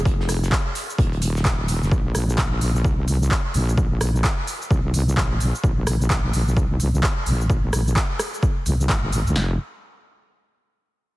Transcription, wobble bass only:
X:1
M:4/4
L:1/16
Q:"Swing 16ths" 1/4=129
K:Bbdor
V:1 name="Wobble bass" clef=bass
F,,,4 z4 E,,,4 E,,,3 F,,, | B,,,4 B,,,4 C,,4 z2 B,,,2 | B,,,4 z4 C,,4 B,,,3 z | B,,,4 B,,,4 C,,4 z2 B,,,2 |
B,,,4 z6 C,,2 A,,,3 D,, | F,,,2 z12 z2 |]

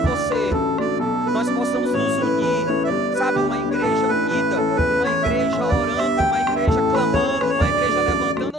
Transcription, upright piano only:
X:1
M:2/4
L:1/8
Q:"Swing" 1/4=127
K:Amix
V:1 name="Upright piano"
D,, [A,DF] A,,, [A,DF] | [B,,,B,,] [B,DF] F,, [B,DF] | [A,,,A,,] [A,CE] E,, [A,CE] | [G,,,G,,] [G,B,D] D,, [G,B,D] |
[A,,,A,,] [E,A,D] [A,,,A,,] [E,A,C] | E,, [E,A,C] [A,,,A,,] [E,A,C] | [G,,,G,,] [G,B,D] D,, [G,B,D] | [A,,,A,,] [E,A,C] E,, [E,A,C] |
[D,,,D,,] [F,A,D] A,,, [F,A,D] |]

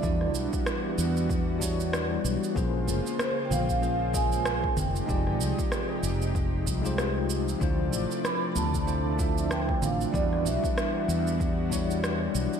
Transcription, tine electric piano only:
X:1
M:4/4
L:1/16
Q:"Swing 16ths" 1/4=95
K:Em
V:1 name="Tine electric piano"
[G,DEFd]8- [G,DEFd]2 [G,DEF^c]6 | [_B,_D=F_Ac]8 [B,DFAc] z [B,DFA^d]4 z2 | [_A,_E=FGd]8- [A,EFGd]2 z [A,EFGc]4- [A,EFGc] | [A,DE=Fc]8 [A,DEFc] z [A,DEFe]6 |
[G,DEFd]8- [G,DEFd]2 [G,DEF^c]6 |]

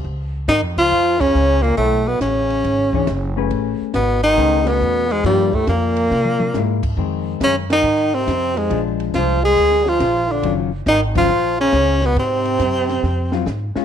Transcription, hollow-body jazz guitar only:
X:1
M:4/4
L:1/8
Q:"Swing" 1/4=139
K:Db
V:1 name="Hollow-body jazz guitar"
z8 | z4 z [=E,=D^G^c] z [=A,^CG=B]- | [=A,^C^G=B]2 z2 [A,CGB]3 z | [F,B,=D] z4 z [^G,B,=E] z |
[E,A,C]3 z4 z | [F,A,=D]3 z4 z | [E,G,DF] z2 [E,G,DF] z4 | z4 z [G,CF] z [A,DF] |]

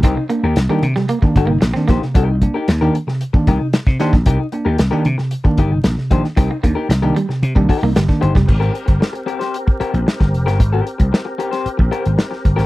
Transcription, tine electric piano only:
X:1
M:4/4
L:1/16
Q:1/4=114
K:Cm
V:1 name="Tine electric piano"
C, z [B,D] z2 [E,B,D] z C, z [E,B,D] z C, z [E,B,D] z C, | C, z [B,D] z2 [E,B,D] z C, z [E,B,D] z C, z2 [E,B,D] z | C, z [B,D] z2 [E,B,D] z C, z [E,B,D] z C, [B,D] C, [E,B,D] z | C, z [B,D] z2 [E,B,D] z C, z [E,B,D] z C, z [E,B,D] z C, |
z16 | z16 |]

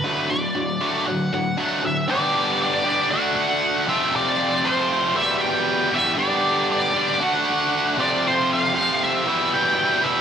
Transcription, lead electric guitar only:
X:1
M:4/4
L:1/8
Q:1/4=117
K:G
V:1 name="Lead electric guitar"
B d3 f f2 e | d2 d2 f f2 e | d2 c2 e g2 e | d2 d2 f3 d |
c =f2 e2 g2 e |]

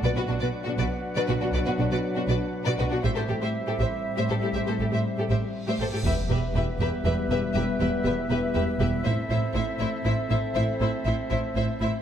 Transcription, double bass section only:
X:1
M:3/4
L:1/16
Q:1/4=120
K:Ador
V:1 name="Double bass section" clef=bass
B,,, z B,,, z3 B,,, z3 B,,, z | B,,, z B,,, z3 B,,, z3 B,,, z | A,,, z A,,, z3 A,,, z3 A,,, z | A,,, z A,,, z3 A,,, z3 A,,, z |
[K:Ephr] E,,,2 E,,,2 E,,,2 E,,,2 E,,,2 E,,,2 | E,,,2 E,,,2 E,,,2 E,,,2 E,,,2 E,,,2 | A,,,2 A,,,2 A,,,2 A,,,2 A,,,2 A,,,2 | A,,,2 A,,,2 A,,,2 A,,,2 A,,,2 A,,,2 |]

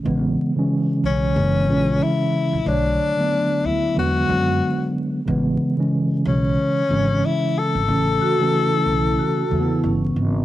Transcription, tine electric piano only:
X:1
M:4/4
L:1/16
Q:"Swing 16ths" 1/4=92
K:A
V:1 name="Tine electric piano" clef=bass
[C,E,G,B,]3 [C,E,G,C]4- [C,E,G,C] [C,E,G,^A,]2 [C,E,G,C]4- [C,E,G,C] z | [D,F,A,c]3 [D,F,A,B,]4- [D,F,A,B,] [D,F,G,B,]2 [D,F,G,B,]4- [D,F,G,B,] z | [C,E,G,B,]3 [C,E,G,C]6 z [C,E,G,C]4- [C,E,G,C] z | [C,E,A,C]3 [C,E,A,C]6 z [C,E,A,B,]4- [C,E,A,B,] z |]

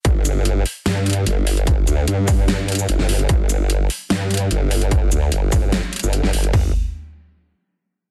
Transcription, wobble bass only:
X:1
M:4/4
L:1/16
Q:1/4=148
K:Cdor
V:1 name="Wobble bass" clef=bass
G,,,6 z2 G,,4 G,,,4- | G,,,2 D,,2 G,,8 G,,, G,,,3 | G,,,6 z2 G,,4 G,,,4- | G,,,2 D,,2 G,,,2 G,,,3 z2 G,,,2 G,,, G,,,2 |
G,,,2 z12 z2 |]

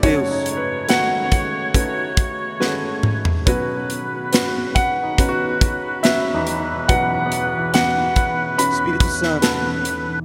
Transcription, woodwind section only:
X:1
M:4/4
L:1/8
Q:1/4=70
K:F#phr
V:1 name="Woodwind section"
[C,A,Fc]8 | [C,B,FB]8- | [C,B,FB]8 |]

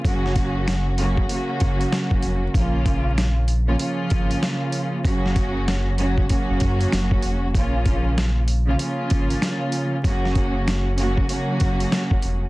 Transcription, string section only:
X:1
M:4/4
L:1/16
Q:"Swing 16ths" 1/4=96
K:Gblyd
V:1 name="String section"
[D,G,B,DG]6 [D,G,B,DG]2 [D,G,B,DG]6- [D,G,B,DG] z | [D,F,B,DF]6 z [D,F,B,DF] [D,F,B,DF]6- [D,F,B,DF] z | [D,G,B,DG]6 [D,G,B,DG]2 [D,G,B,DG]6- [D,G,B,DG] z | [D,F,B,DF]6 z [D,F,B,DF] [D,F,B,DF]6- [D,F,B,DF] z |
[D,G,B,DG]6 [D,G,B,DG]2 [D,G,B,DG]6- [D,G,B,DG] z |]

